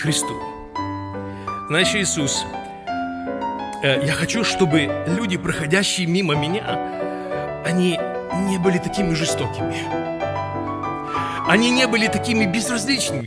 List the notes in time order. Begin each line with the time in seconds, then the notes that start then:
Already playing: F#2 F#5
0.07 A3 D4 C5
0.23 B5
0.41 A5
0.75 G2 B5
1.13 G3 D4 B4
1.47 D6
1.82 E2 E5
2.19 G3 C#4 B4
2.35 A5
2.54 G5
2.87 F2 F5
3.26 G#3 C#4 B4
3.41 A#5
3.59 G#5
3.94 F#2 C#5
4.33 F#3 C#4 A#4
4.51 F#5
4.70 G2 D3 B3 B4 E5
4.89 D5
5.09 F#2 A#4
5.54 F#3 C#4 F#4
6.34 B1 D5 F#5 A5
6.50 G5
6.67 F#3 D4 F#4 B4 D5 F#5
6.92 E5
7.00 F#3 D4 F#4 B4 D5
7.24 C#5
7.31 D2 F#4 B4 D5
7.47 E5
7.64 F#3 B3 F#4 B4 D5
7.92 E5
7.98 F#3 B3 F#4 B4 D5
8.14 B4
8.30 E2 E5 G5 B5
8.46 A5
8.63 G3 B3 E4 B4 E5 G5
8.89 F#5
8.96 G3 B3 E4 G4 B4 E5
9.21 D5
9.27 G1 G4 B4 E5
9.43 A5
9.59 E3 B3 E4 B4 E5 G5
9.84 A5
9.91 E3 B3 E4 B4 E5 G5
10.05 E5
10.20 G1 D5 E5 G5
10.35 E5 G5 B5
10.54 D3 B3 E4
10.67 C#6
10.83 D3 B3 E4 G5 B5 D6
11.08 E6
11.14 G#1 G#5 B5 D6
11.37 C#6
11.45 E3 B3 E4 E5 G#5 B5
11.70 A5
11.75 E3 B3 E4 D5 E5 G#5
11.99 E5
12.05 G1 A4 C#5 F#5
12.37 C#3 A3 E4 C#5 E5 G5
12.65 D5
12.71 F#1 D3 A3 F#4 E5
12.98 D5
13.06 A1 E4 A4 C#5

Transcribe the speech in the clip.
Христу. Знаешь, Иисус, э, я хочу, чтобы люди, проходящие мимо меня, они не были такими жестокими. Они не были такими безразличными